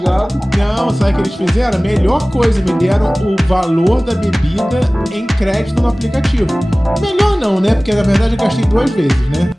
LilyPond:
<<
  \new Staff \with { instrumentName = "String machine" } { \time 4/4 \key c \major \tempo 4 = 126 <e'' e'''>1~ | <e'' e'''>1~ | <e'' e'''>1~ | <e'' e'''>1 |
<a' a''>1 | }
  \new Staff \with { instrumentName = "Tine electric piano" } { \time 4/4 \key c \major <e b c' d'>16 r4 r16 <e b c' e'>16 r16 <e b c' d'>16 <e b c' d'>16 r4. | <e b c' d'>16 r4 r16 <e b c' e'>16 r16 <e b c' d'>16 <e b c' d'>16 r4. | <f g a e'>16 r4 r16 <f g a f'>16 r16 <f g a e'>16 <f g a e'>16 r4. | <f c' d' e'>16 r4 r16 <f c' d' f'>16 r16 <f c' d' e'>16 <f c' d' e'>16 r4. |
<e b c' d'>16 r4 r16 <e b c' e'>16 r16 <e b c' d'>16 <e b c' d'>16 r4. | }
  \new Staff \with { instrumentName = "Fingered electric bass" } { \clef bass \time 4/4 \key c \major c,16 r16 c,16 c,8. r16 c8. r4 e,16 c,16 | r16 e,16 c,16 c,8. r16 c8. c,16 r16 c,16 r8. | f,16 r16 f,16 f,8. r16 f,,8. r4 d,16 d,16 | r16 g,16 d,16 d,8. r16 a,,8. d,16 r16 d,16 r8. |
c,16 r16 c,16 c,8. r16 c8. r4 e,16 c,16 | }
  \new DrumStaff \with { instrumentName = "Drums" } \drummode { \time 4/4 <hh bd>16 hh16 hho16 hh16 <hc hh bd>8 hho16 hh16 <hh bd>8 hho8 <hc hh bd>8 hho8 | <hh bd>16 hh16 hho16 hh16 <hc hh bd>16 hc16 hho16 hh16 <hh bd>8 hho8 <hc hh bd>8 hho8 | <hh bd>16 hh16 hho16 hh16 <hc hh bd>8 hho16 hh16 <hh bd>8 hho8 <hc hh bd>8 hho8 | <hh bd>16 hh16 hho16 hh16 <hc hh bd>16 hc16 hho16 hh16 <hh bd>16 hh16 hho16 hh16 <hc hh bd>16 hh16 hho16 hh16 |
<hh bd>16 hh16 hho16 hh16 <hc hh bd>8 hho16 hh16 <hh bd>8 hho8 <hc hh bd>8 hho8 | }
>>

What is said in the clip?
Não, sabe o que eles fizeram? Melhor coisa, me deram o valor da bebida em crédito no aplicativo. Melhor não, né? Porque na verdade eu gastei duas vezes, né?